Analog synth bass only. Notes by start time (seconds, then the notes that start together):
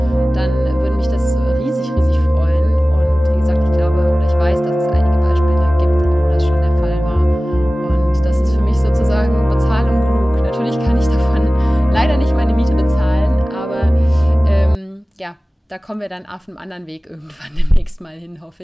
0.11 C2
1.96 D2
3.08 D2
4.93 D2
6.04 D2
6.78 A1
7.15 D2
7.52 C2
7.89 C2
9.01 C2
10.86 C2
11.97 C2
13.82 D2